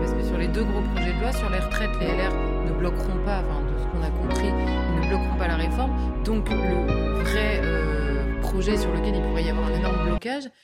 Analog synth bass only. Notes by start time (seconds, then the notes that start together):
Already playing: G#1
1.70 F1
2.07 F#1
3.92 A#1
4.29 B1
6.14 F#1
6.51 A1
8.37 F#1
8.74 G#1